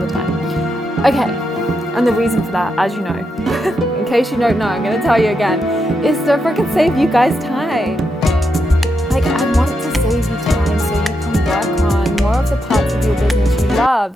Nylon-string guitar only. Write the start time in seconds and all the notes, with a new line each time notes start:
Already playing: A#4
0.15 F#4
0.43 F4
0.98 G#4
1.26 F#4
1.56 F4
2.11 F#4
3.81 B4
4.64 G#4
4.91 F#4
5.48 E4
6.04 D4
7.71 F#4
8.27 F#4
8.84 A#4
9.40 C#5
9.96 C5
10.52 A#4
10.80 G#4
11.35 F#4
11.64 F4
12.19 D5
12.75 C#5
13.31 B4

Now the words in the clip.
the time. Okay, and the reason for that, as you know, in case you don't know, I'm going to tell you again, is to freaking save you guys time. Like, I want to save you time so you can work on more of the parts of your business you love,